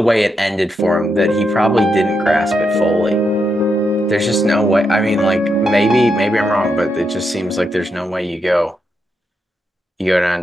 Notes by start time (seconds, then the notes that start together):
0.79 G#3 D#4 G4 C5
1.15 G#3 D#4 G4 C5
1.28 C5
1.64 G#3 D#4 G4 C5
1.78 G5
2.26 F5
2.51 D#5
2.74 G#3 D#4 G4 A#4
3.11 G#3 D#4 G4 C5
3.60 G#3 D#4 G4 C5
4.33 G#3 D#4 G4 C5
4.45 G#3 C#4 E4 C#5
5.05 G#3 C#4 E4 C#5
5.18 C#5
5.55 G#3 C#4 E4 C#5
5.66 G#5
5.90 G#5
6.39 D#5
6.64 A#3 C#4 F4 C#5
7.00 A#3 C#4 F4 D#5
7.49 A#3 C#4 F4 C#5
7.86 F5
7.99 G#5
8.11 A#5
8.22 A#3 C#4 F4 C#5